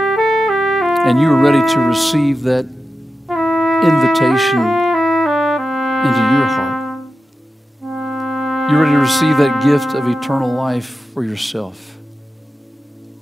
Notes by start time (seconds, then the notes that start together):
Already playing: G4
0.18 A4
0.49 G4
0.82 F4
1.13 E4
3.29 F4
3.36 E4
4.32 G4
4.58 E4
4.63 F4
4.94 E4
5.26 D4
5.58 C4
7.82 C4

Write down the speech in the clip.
and you are ready to receive that invitation into your heart, you're ready to receive that gift of eternal life for yourself.